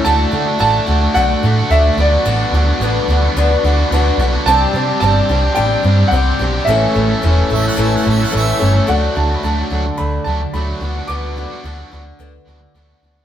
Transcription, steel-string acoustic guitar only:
X:1
M:4/4
L:1/8
Q:1/4=109
K:D
V:1 name="Steel-string acoustic guitar"
[D,A,DF] [A,DF] [D,A,DF] [A,DF] [D,A,DF] [A,DF] [D,A,DF] [B,DF] | [D,B,DF] [B,DF] [D,B,DF] [B,DF] [D,B,DF] [B,DF] [D,B,DF] [B,DF] | [=C,G,=CDG] [CDG] [G,CDG] [CDG] [C,G,CDG] [CDG] [G,CDG] [CDG] | [A,,E,A,CA] [A,CA] [E,A,CA] [A,CA] [A,,E,A,CA] [A,CA] [E,A,CA] [A,CA] |
[D,A,DF] [A,DF] [D,A,DF] [A,DF] [D,A,DF] [A,DF] [D,A,DF] [B,DF] | [D,B,DF] [B,DF] [D,B,DF] [B,DF] [D,B,DF] [B,DF] [D,B,DF] [B,DF] |]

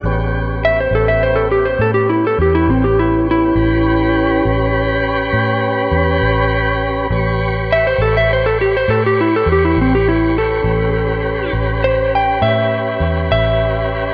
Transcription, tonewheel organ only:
X:1
M:12/8
L:1/8
Q:3/8=68
K:Amix
V:1 name="Tonewheel organ"
[B,CG]12 | [CGB]12 | [GBc]12 | [CGB]12 |]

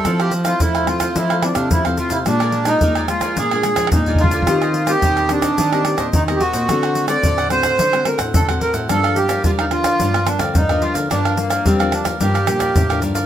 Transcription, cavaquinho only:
X:1
M:4/4
L:1/16
Q:1/4=109
K:Gm
V:1 name="Cavaquinho"
[=EAcf] [Acf]2 [Acf] [EAcf] [Acf]2 [Acf] [EAcf] [Acf] z [Acf]2 [Acf] [EAcf] [Acf] | [DBd_a] [Bda]2 [Bda] [DBda] [Bda]2 [Bda] [DBda] [Bda] z [Bda]2 [Bda] [DBda] [Bda] | [EGce] [Gce]2 [Gce] [EGce] [Gce]2 [Gce] [EGce] [Gce] z [Gce]2 [Gce] [EGce] [Gce] | [DAc^f] [Acf]2 [Acf] [DAcf] [Acf]2 [Acf] [DAcf] [Acf] z [Acf]2 [Acf] [DAcf] [Acf] |
[GBdf] [Bdf]2 [Bdf] [GBdf] [Bdf]2 [Bdf] [GBdf] [Bdf] z [Bdf]2 [Bdf] [GBdf] [Bdf] | [GBdf] [Bdf]2 [Bdf] [GBdf] [Bdf]2 [Bdf] [GBdf] [Bdf] z [Bdf]2 [Bdf] [GBdf] [Bdf] |]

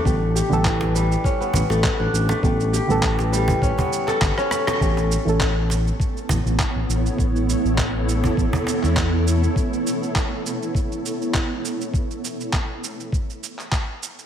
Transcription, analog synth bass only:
X:1
M:4/4
L:1/16
Q:"Swing 16ths" 1/4=101
K:Amix
V:1 name="Analog synth bass" clef=bass
A,,,2 z A,,,4 z3 A,,, A,,, z A,,, A,,, z | A,,,2 z A,,,4 z A,,, z3 G,,, z3 | A,,,2 z A,,,4 z3 A,,, A,,, z A,,, A,,, z | A,,,2 z A,,,4 z A,,, z2 E,,4 z |
z16 | z16 |]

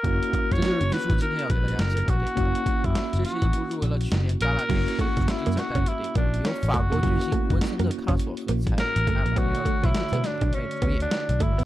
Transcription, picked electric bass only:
X:1
M:4/4
L:1/16
Q:"Swing 16ths" 1/4=103
K:F#phr
V:1 name="Picked electric bass" clef=bass
F,,, z2 F,, z F,,, z A,,, z2 ^A,,,2 F,,,2 A,,, z | F,,, z2 F,, z F,,, z A,,, z2 ^A,,,2 F,,,2 A,,, z | F,,, z2 F,,, z F,, z F,,, z2 ^A,,,2 z =A,,, F,,, E,,, | F,,, z2 F,,, z F,, z F,,, z2 ^A,,,2 z =A,,, G,,, ^A,,, |
B,,, z2 B,,, z B,, z B,,, z2 D,,2 z B,,, G,,, A,,, |]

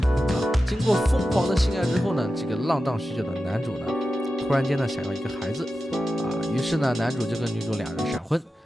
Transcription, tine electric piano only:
X:1
M:4/4
L:1/16
Q:1/4=117
K:Edor
V:1 name="Tine electric piano"
[A,DFB]3 [A,DFB] z3 [A,DFB]8- [A,DFB] | [E,B,DG]12- [E,B,DG]2 [B,DFG]2- | [B,DFG]12- [B,DFG]2 [E,A,CG]2- | [E,A,CG]12- [E,A,CG]2 [D,A,B,F]2 |]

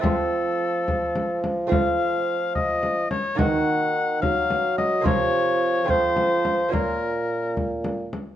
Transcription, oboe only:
X:1
M:6/8
L:1/8
Q:3/8=72
K:Fphr
V:1 name="Oboe"
=A4- A z | f3 e2 d | g3 f2 e | d3 c3 |
B3 z3 |]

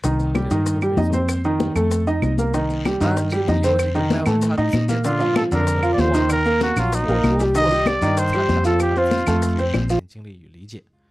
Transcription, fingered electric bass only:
X:1
M:4/4
L:1/8
Q:1/4=192
K:Cdor
V:1 name="Fingered electric bass" clef=bass
C,,3 G,,3 F,,2- | F,,3 F,,3 C,,2- | C,,3 G,,3 F,,2- | F,,3 A,,2 A,, B,,2- |
B,,3 F,,3 E,,2- | E,,3 B,,,2 B,,, C,,2- | C,,3 G,,3 F,,2- | F,,3 F,,3 B,,,2 |]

